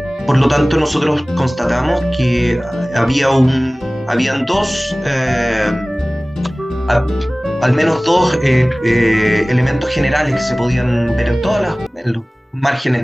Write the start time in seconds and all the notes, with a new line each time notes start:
Already playing: D5
0.04 F4
0.18 C2 C3 G3 A#3 E4 G4
0.42 A4
0.55 C3 G3 A#3 E4 G4 A#4
0.77 G4
0.90 F2 F3 C4 D4 F4 A4
1.27 F3 C4 D4 A4 C5
1.62 C2 F3 C4 D4 A4 C5
1.88 D5
2.00 F3 C4 D4 A4
2.24 C5
2.35 B1 B2 F3 A3 D4 A4 B4
2.60 D5
2.72 B2 F3 A3 D4 A4
2.93 A4
3.07 E2 E3 B3 D4 G#4 B4
3.30 G#4
3.44 E3 B3 D4 E4 G#4
3.73 G4
3.80 A1 E3 G3 C4 E4 A4 C5
4.17 E3 G3 C4 E4 A4
4.40 E5
4.53 E1 E3 G3 C4 E4 A4 D5
4.89 E3 G3 C4 E4 A4
5.13 E5
5.25 G1 D3 F3 B3 D4 G4 F5
5.49 E5
5.63 D3 F3 B3 D4 G4
5.87 D5
5.98 D2 D3 F3 B3 D4 G4
6.36 D3 F3 B3 D4 G4
6.59 G4
6.70 C2 C3 G3 B3 E4 G4
7.08 C3 G3 B3 E4 G4 A4
7.29 C5
7.43 A1 E3 G3 C#4 E4 A4 C#5
7.68 A4
7.80 E3 G3 C#4 E4 A4
8.16 D2 D3 F3 C4 D4 A4 B4
8.42 C5
8.52 D3 F3 C4 D4 A4
8.77 B4
8.88 G1 D3 F3 B3 D4 G4
9.12 F4 A4
9.23 D3 F3 B3 D4 G4
9.48 B4
9.61 C2 C3 G3 B3 E4 G4
9.81 C5
9.97 B1 C3 G3 B3 E4 G4
10.32 G1 C3 G3 B3 E4 G4 E5
10.69 B1 C3 G3 B3 E4 G4
10.86 C5
10.93 D5
11.06 C2 C3 G3 A#3 E4 G4
11.27 A#4
11.42 A1 C3 G3 A#3 E4 G4 A4 C5
11.64 G4 A4
11.77 A#1 C3 G3 A#3 E4 G4
11.81 G4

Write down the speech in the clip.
por lo tanto, nosotros constatamos que había un, habían dos, eh, al menos dos eh, eh, elementos generales que se podían ver en todas los márgenes